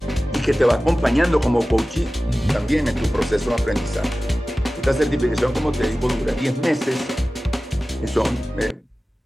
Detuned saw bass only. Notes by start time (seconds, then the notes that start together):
Already playing: G1
0.53 G1
0.70 A#1
1.43 A#1
1.96 F1
2.14 A#1
2.32 A#1
2.68 F1
3.40 F1
3.58 G#1
4.29 A#1
4.83 F1
5.02 A#1
5.20 A#1
5.56 F1
6.28 F1
7.18 C2
7.72 G1
7.89 C2
8.07 C2
8.43 G1